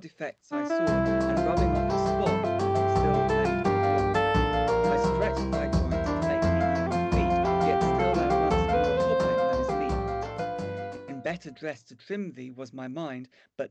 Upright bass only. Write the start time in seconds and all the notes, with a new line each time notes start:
0.87 C2
1.57 C2
2.27 G2
2.96 C2
3.65 G1
4.34 A#1
5.04 C2
5.73 E2
6.42 F2
7.12 F2
7.81 C2
8.51 E2
9.20 D2
9.89 A1
10.59 G1
11.29 D2
11.47 B1
11.61 A1
11.78 G1